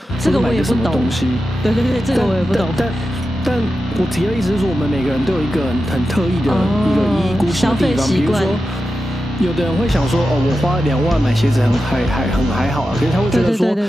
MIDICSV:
0, 0, Header, 1, 5, 480
1, 0, Start_track
1, 0, Key_signature, 2, "minor"
1, 0, Tempo, 610376
1, 87, Time_signature, 4, 2, 24, 8
1, 10609, End_track
2, 0, Start_track
2, 0, Title_t, "String machine"
2, 0, Program_c, 0, 50
2, 7754, Note_on_c, 0, 66, 73
2, 7757, Note_on_c, 0, 59, 82
2, 7761, Note_on_c, 0, 73, 87
2, 9666, Note_off_c, 0, 73, 0
2, 9695, Note_on_c, 0, 74, 84
2, 10609, Note_off_c, 0, 59, 0
2, 10609, Note_off_c, 0, 66, 0
2, 10609, Note_off_c, 0, 74, 0
2, 10609, End_track
3, 0, Start_track
3, 0, Title_t, "Distorted electric guitar"
3, 0, Program_c, 1, 30
3, 75, Note_on_c, 1, 35, 89
3, 90, Note_on_c, 1, 42, 89
3, 101, Note_on_c, 1, 47, 97
3, 831, Note_off_c, 1, 47, 0
3, 832, Note_off_c, 1, 42, 0
3, 834, Note_on_c, 1, 47, 82
3, 849, Note_on_c, 1, 42, 85
3, 861, Note_off_c, 1, 35, 0
3, 864, Note_on_c, 1, 35, 77
3, 1994, Note_off_c, 1, 35, 0
3, 1997, Note_on_c, 1, 35, 96
3, 1998, Note_off_c, 1, 42, 0
3, 2013, Note_on_c, 1, 42, 97
3, 2021, Note_off_c, 1, 47, 0
3, 2024, Note_on_c, 1, 47, 97
3, 2755, Note_off_c, 1, 42, 0
3, 2761, Note_off_c, 1, 47, 0
3, 2764, Note_on_c, 1, 47, 90
3, 2781, Note_on_c, 1, 42, 74
3, 2790, Note_off_c, 1, 35, 0
3, 2793, Note_on_c, 1, 35, 74
3, 3910, Note_off_c, 1, 35, 0
3, 3913, Note_on_c, 1, 35, 91
3, 3918, Note_off_c, 1, 42, 0
3, 3928, Note_on_c, 1, 42, 99
3, 3940, Note_off_c, 1, 47, 0
3, 3943, Note_on_c, 1, 47, 100
3, 4674, Note_off_c, 1, 42, 0
3, 4678, Note_off_c, 1, 47, 0
3, 4681, Note_on_c, 1, 47, 84
3, 4697, Note_on_c, 1, 42, 81
3, 4708, Note_off_c, 1, 35, 0
3, 4712, Note_on_c, 1, 35, 66
3, 5840, Note_off_c, 1, 35, 0
3, 5843, Note_on_c, 1, 35, 89
3, 5845, Note_off_c, 1, 42, 0
3, 5862, Note_on_c, 1, 42, 88
3, 5873, Note_off_c, 1, 47, 0
3, 5876, Note_on_c, 1, 47, 95
3, 6592, Note_off_c, 1, 35, 0
3, 6595, Note_off_c, 1, 47, 0
3, 6602, Note_off_c, 1, 42, 0
3, 6605, Note_on_c, 1, 47, 91
3, 6621, Note_on_c, 1, 42, 82
3, 6635, Note_on_c, 1, 35, 69
3, 7759, Note_off_c, 1, 47, 0
3, 7766, Note_off_c, 1, 35, 0
3, 7767, Note_off_c, 1, 42, 0
3, 7775, Note_on_c, 1, 35, 109
3, 8249, Note_off_c, 1, 35, 0
3, 8252, Note_on_c, 1, 38, 107
3, 8729, Note_off_c, 1, 38, 0
3, 8729, Note_on_c, 1, 45, 99
3, 9201, Note_off_c, 1, 45, 0
3, 9205, Note_on_c, 1, 35, 110
3, 9480, Note_off_c, 1, 35, 0
3, 9490, Note_on_c, 1, 42, 95
3, 9962, Note_off_c, 1, 42, 0
3, 9965, Note_on_c, 1, 35, 73
3, 10129, Note_off_c, 1, 35, 0
3, 10161, Note_on_c, 1, 35, 112
3, 10433, Note_off_c, 1, 35, 0
3, 10443, Note_on_c, 1, 35, 77
3, 10607, Note_off_c, 1, 35, 0
3, 10609, End_track
4, 0, Start_track
4, 0, Title_t, "Picked electric bass"
4, 0, Program_c, 2, 34
4, 82, Note_on_c, 2, 23, 91
4, 533, Note_off_c, 2, 23, 0
4, 565, Note_on_c, 2, 28, 87
4, 1015, Note_off_c, 2, 28, 0
4, 1045, Note_on_c, 2, 23, 88
4, 1496, Note_off_c, 2, 23, 0
4, 1524, Note_on_c, 2, 23, 85
4, 1782, Note_off_c, 2, 23, 0
4, 1801, Note_on_c, 2, 30, 87
4, 1987, Note_off_c, 2, 30, 0
4, 2005, Note_on_c, 2, 23, 87
4, 2456, Note_off_c, 2, 23, 0
4, 2488, Note_on_c, 2, 28, 85
4, 2938, Note_off_c, 2, 28, 0
4, 2969, Note_on_c, 2, 23, 90
4, 3419, Note_off_c, 2, 23, 0
4, 3449, Note_on_c, 2, 23, 89
4, 3706, Note_off_c, 2, 23, 0
4, 3725, Note_on_c, 2, 30, 80
4, 3911, Note_off_c, 2, 30, 0
4, 3932, Note_on_c, 2, 23, 94
4, 4381, Note_off_c, 2, 23, 0
4, 4413, Note_on_c, 2, 28, 88
4, 4862, Note_off_c, 2, 28, 0
4, 4894, Note_on_c, 2, 23, 88
4, 5343, Note_off_c, 2, 23, 0
4, 5369, Note_on_c, 2, 23, 87
4, 5627, Note_off_c, 2, 23, 0
4, 5651, Note_on_c, 2, 30, 90
4, 5836, Note_off_c, 2, 30, 0
4, 5847, Note_on_c, 2, 23, 89
4, 6300, Note_off_c, 2, 23, 0
4, 6330, Note_on_c, 2, 28, 90
4, 6782, Note_off_c, 2, 28, 0
4, 6809, Note_on_c, 2, 23, 88
4, 7261, Note_off_c, 2, 23, 0
4, 7286, Note_on_c, 2, 23, 94
4, 7546, Note_off_c, 2, 23, 0
4, 7570, Note_on_c, 2, 30, 85
4, 7756, Note_off_c, 2, 30, 0
4, 7779, Note_on_c, 2, 23, 97
4, 8225, Note_off_c, 2, 23, 0
4, 8246, Note_on_c, 2, 26, 92
4, 8699, Note_off_c, 2, 26, 0
4, 8738, Note_on_c, 2, 33, 102
4, 9184, Note_off_c, 2, 33, 0
4, 9213, Note_on_c, 2, 23, 101
4, 9473, Note_off_c, 2, 23, 0
4, 9498, Note_on_c, 2, 30, 102
4, 9943, Note_off_c, 2, 30, 0
4, 9968, Note_on_c, 2, 23, 84
4, 10156, Note_off_c, 2, 23, 0
4, 10165, Note_on_c, 2, 23, 93
4, 10427, Note_off_c, 2, 23, 0
4, 10445, Note_on_c, 2, 23, 80
4, 10609, Note_off_c, 2, 23, 0
4, 10609, End_track
5, 0, Start_track
5, 0, Title_t, "Drums"
5, 7779, Note_on_c, 9, 36, 111
5, 7782, Note_on_c, 9, 49, 124
5, 7782, Note_on_c, 9, 57, 82
5, 7857, Note_off_c, 9, 36, 0
5, 7861, Note_off_c, 9, 49, 0
5, 7861, Note_off_c, 9, 57, 0
5, 8062, Note_on_c, 9, 57, 63
5, 8141, Note_off_c, 9, 57, 0
5, 8257, Note_on_c, 9, 57, 83
5, 8271, Note_on_c, 9, 38, 109
5, 8336, Note_off_c, 9, 57, 0
5, 8349, Note_off_c, 9, 38, 0
5, 8543, Note_on_c, 9, 57, 67
5, 8622, Note_off_c, 9, 57, 0
5, 8740, Note_on_c, 9, 36, 111
5, 8743, Note_on_c, 9, 57, 88
5, 8819, Note_off_c, 9, 36, 0
5, 8822, Note_off_c, 9, 57, 0
5, 9021, Note_on_c, 9, 57, 69
5, 9100, Note_off_c, 9, 57, 0
5, 9220, Note_on_c, 9, 57, 84
5, 9233, Note_on_c, 9, 38, 108
5, 9298, Note_off_c, 9, 57, 0
5, 9312, Note_off_c, 9, 38, 0
5, 9498, Note_on_c, 9, 36, 108
5, 9502, Note_on_c, 9, 57, 68
5, 9577, Note_off_c, 9, 36, 0
5, 9581, Note_off_c, 9, 57, 0
5, 9698, Note_on_c, 9, 36, 102
5, 9700, Note_on_c, 9, 57, 91
5, 9777, Note_off_c, 9, 36, 0
5, 9779, Note_off_c, 9, 57, 0
5, 9974, Note_on_c, 9, 57, 66
5, 10053, Note_off_c, 9, 57, 0
5, 10173, Note_on_c, 9, 57, 77
5, 10186, Note_on_c, 9, 38, 113
5, 10251, Note_off_c, 9, 57, 0
5, 10265, Note_off_c, 9, 38, 0
5, 10450, Note_on_c, 9, 57, 59
5, 10528, Note_off_c, 9, 57, 0
5, 10609, End_track
0, 0, End_of_file